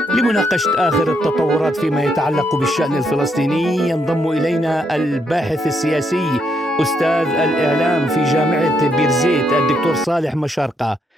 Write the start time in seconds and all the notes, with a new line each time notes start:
0.08 D2 F#3 D4 F#6
0.21 D2 B3 F#4 G#6
0.35 E2 D4 G#4 F#6
0.63 E2 G#3 D4 E6
0.91 E2 D4 G#4 D6
1.06 E2 B3 E4 C#6
1.20 E2 G#3 D4 B5
1.34 E2 B3 E4
1.48 E2 D4 G#4
1.63 E2 B3 E4
1.77 E2 G#3 D4
1.91 E2 B3 E4 G#5
2.04 F#2 C#4 A4 A5
2.33 F#2 F#3 C#4 B5
2.61 F#2 C#4 A4 C#6
2.75 F#2 A3 F#4 B5
2.90 D2 F#3 D4 B4 G#5
3.04 D2 A3 F#4
3.19 D2 D4 A4 F#5
3.33 D2 A3 F#4 G#5
3.48 D2 F#3 D4 A5
3.63 D2 A3 F#4 F#5
3.77 E2 B3 A4 E5
4.06 E2 E3 B3
4.36 E2 B3 A4
4.51 E2 A3 E4
4.66 E2 E3 B3
4.81 E2 G#3 E4
4.95 E2 B3 G#4
5.11 E2 G#3 E4
5.26 E2 E3 B3
5.41 E2 G#3 E4
5.55 A2 C#4 E4 A4 F#5
5.84 E5
6.12 B5
6.40 C#4 E4 C#5 A5
6.67 G#5
6.95 F#5
7.24 G#2 B3 E4 B4 G#5
7.52 E5
8.07 F#2 A3 D4 A4 F#5
8.63 A5
8.91 E2 B3 E4 G#4 G#5
9.19 F#5
9.34 D4
9.48 C#6
9.76 F#2 A3 C#4 F#4 B5
9.92 G#5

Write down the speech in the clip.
لمناقشة آخر التطورات فيما يتعلق بالشأن الفلسطيني ينضم إلينا الباحث السياسي أستاذ الإعلام في جامعة بيرزيت الدكتور صالح مشارقة.